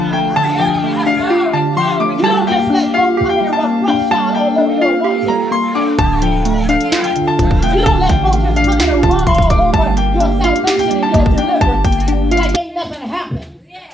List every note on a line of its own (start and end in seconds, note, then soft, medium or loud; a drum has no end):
0.00 0.35 D3 medium
0.00 0.59 F3 medium
0.00 0.12 A3 medium
0.00 0.36 D4 medium
0.00 2.20 D4 medium
0.00 0.60 F4 loud
0.00 0.34 A4 medium
0.00 2.20 F5 medium
0.00 0.11 A5 medium
0.00 impact medium
0.13 0.82 A3 medium
0.13 0.31 G5 medium
0.36 1.52 D3 medium
0.36 4.07 G4 medium
0.36 0.55 A5 loud
0.60 1.76 F3 medium
0.60 1.04 G5 medium
0.83 1.99 A3 medium
1.06 2.24 D4 medium
1.06 1.51 F5 medium
1.30 2.24 F4 loud
1.53 2.24 D3 medium
1.53 1.72 A5 medium
1.77 2.24 F3 medium
1.77 1.95 C6 medium
2.00 2.24 A3 medium
2.00 2.19 D6 medium
2.23 3.40 G3 loud
2.23 5.95 A#3 medium
2.23 5.95 F5 medium
2.23 2.42 A5 loud
2.47 3.62 A#3 medium
2.47 2.91 G5 medium
2.70 3.87 D4 medium
2.94 4.11 F4 medium
2.94 3.27 F5 medium
3.17 4.34 G4 loud
3.29 3.48 G5 medium
3.41 4.10 G3 medium
3.53 3.86 A5 medium
3.63 4.34 A#3 medium
3.88 4.57 D4 medium
3.88 4.06 G5 medium
4.11 5.28 G3 medium
4.11 7.82 A4 medium
4.11 4.30 A5 loud
4.35 5.50 A#3 medium
4.35 4.79 G5 medium
4.58 5.74 D4 medium
4.81 5.99 F4 medium
4.81 5.25 F5 medium
5.04 5.98 G4 loud
5.28 5.99 G3 medium
5.28 5.47 A#5 medium
5.51 5.98 A#3 medium
5.51 5.70 C6 medium
5.75 5.99 D4 medium
5.75 5.94 D6 medium
5.98 6.77 D1 loud
5.98 7.15 D3 loud
5.98 9.70 D4 medium
5.98 12.57 F5 loud
5.98 6.17 A5 loud
5.98 kick loud
5.98 closed hi-hat medium
6.22 7.37 F3 medium
6.22 6.66 G5 medium
6.22 closed hi-hat medium
6.45 7.62 A3 medium
6.45 closed hi-hat medium
6.69 7.86 D4 medium
6.69 7.02 F5 medium
6.69 closed hi-hat medium
6.81 closed hi-hat medium
6.92 8.10 F4 loud
6.92 snare loud
6.92 clap medium
6.92 closed hi-hat soft
7.04 7.23 G5 medium
7.04 closed hi-hat medium
7.16 7.85 D3 medium
7.16 closed hi-hat medium
7.27 7.61 A5 medium
7.39 7.64 D1 loud
7.39 8.09 F3 medium
7.39 kick medium
7.39 closed hi-hat medium
7.51 kick loud
7.62 7.85 E1 loud
7.62 8.32 A3 medium
7.62 7.81 G5 medium
7.62 closed hi-hat medium
7.86 8.09 D1 loud
7.86 9.02 D3 medium
7.86 9.72 G4 medium
7.86 8.05 A5 loud
7.86 kick loud
7.86 closed hi-hat medium
8.09 8.81 A1 loud
8.09 9.26 F3 medium
8.09 8.54 G5 medium
8.09 kick medium
8.09 closed hi-hat medium
8.33 9.49 A3 medium
8.33 closed hi-hat medium
8.56 9.74 D4 medium
8.56 9.00 F5 medium
8.56 closed hi-hat medium
8.64 closed hi-hat medium
8.72 closed hi-hat medium
8.80 8.93 D2 loud
8.80 9.74 F4 loud
8.80 snare loud
8.80 clap loud
8.80 closed hi-hat medium
8.92 9.03 A1 loud
9.03 9.26 D1 loud
9.03 9.74 D3 medium
9.03 9.22 A5 medium
9.03 kick loud
9.03 closed hi-hat medium
9.11 closed hi-hat medium
9.19 closed hi-hat medium
9.27 9.72 D1 loud
9.27 9.74 F3 medium
9.27 9.45 C6 medium
9.27 kick loud
9.27 closed hi-hat medium
9.35 kick loud
9.35 closed hi-hat medium
9.42 closed hi-hat medium
9.50 9.74 A3 medium
9.50 9.69 D6 medium
9.50 kick medium
9.50 closed hi-hat medium
9.73 10.52 G1 loud
9.73 10.90 G3 loud
9.73 12.57 A#3 medium
9.73 12.57 G4 medium
9.73 9.92 A5 loud
9.73 kick loud
9.73 closed hi-hat medium
9.97 11.12 A#3 medium
9.97 10.41 G5 medium
9.97 closed hi-hat medium
10.20 11.37 D4 medium
10.20 closed hi-hat medium
10.44 11.61 F4 medium
10.44 10.77 F5 medium
10.44 closed hi-hat medium
10.56 closed hi-hat medium
10.67 11.85 G4 loud
10.67 snare loud
10.67 clap loud
10.67 closed hi-hat soft
10.79 10.98 G5 medium
10.79 closed hi-hat medium
10.91 11.60 G3 medium
10.91 closed hi-hat medium
11.03 11.36 A5 medium
11.14 11.37 G1 loud
11.14 11.84 A#3 loud
11.14 kick loud
11.14 closed hi-hat medium
11.26 kick loud
11.38 12.07 D4 medium
11.38 11.56 G5 medium
11.38 closed hi-hat medium
11.61 11.84 G1 loud
11.61 12.57 G3 medium
11.61 11.80 A5 loud
11.61 kick loud
11.61 closed hi-hat medium
11.85 12.57 G1 loud
11.85 12.57 A#3 medium
11.85 12.29 G5 medium
11.85 kick medium
11.85 closed hi-hat medium
11.92 closed hi-hat medium
12.00 closed hi-hat soft
12.08 12.57 D4 medium
12.08 closed hi-hat medium
12.31 12.57 F4 medium
12.31 12.57 F5 medium
12.31 closed hi-hat medium
12.37 closed hi-hat medium
12.43 closed hi-hat medium
12.49 closed hi-hat soft